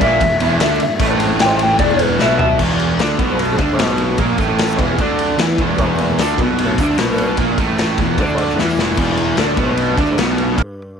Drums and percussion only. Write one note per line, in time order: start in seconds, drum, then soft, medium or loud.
0.01 kick loud
0.01 ride medium
0.21 kick loud
0.21 ride loud
0.40 ride medium
0.60 snare loud
0.60 ride loud
0.80 ride medium
1.00 kick loud
1.00 ride loud
1.20 ride medium
1.39 snare loud
1.39 ride loud
1.59 ride medium
1.79 kick loud
1.79 ride loud
1.99 ride medium
2.20 snare medium
2.39 floor tom loud
2.59 kick loud
2.59 crash loud
2.79 ride medium
2.99 snare loud
2.99 ride medium
3.19 kick loud
3.19 ride medium
3.39 ride loud
3.58 kick loud
3.58 ride medium
3.79 snare loud
3.79 ride loud
3.98 ride medium
4.18 kick loud
4.18 ride loud
4.38 kick loud
4.38 ride medium
4.58 snare loud
4.58 ride medium
4.79 kick loud
4.79 ride medium
4.98 kick loud
4.98 ride loud
5.19 ride medium
5.39 snare loud
5.39 ride loud
5.58 kick loud
5.58 ride medium
5.78 kick loud
5.78 ride medium
5.98 ride medium
6.18 snare loud
6.18 ride medium
6.38 kick loud
6.38 ride medium
6.58 ride loud
6.78 kick loud
6.78 ride medium
6.98 snare loud
6.98 ride loud
7.18 ride medium
7.37 kick loud
7.37 ride loud
7.58 kick loud
7.58 ride medium
7.78 snare loud
7.78 ride medium
7.98 kick loud
7.98 ride medium
8.18 kick loud
8.18 ride loud
8.38 ride medium
8.59 snare medium
8.79 snare medium
8.97 kick loud
8.97 crash loud
9.17 ride medium
9.37 snare loud
9.37 ride medium
9.57 kick loud
9.57 ride medium
9.77 ride loud
9.98 kick loud
9.98 ride medium
10.18 snare loud
10.18 ride loud
10.38 ride medium
10.58 kick loud
10.58 ride loud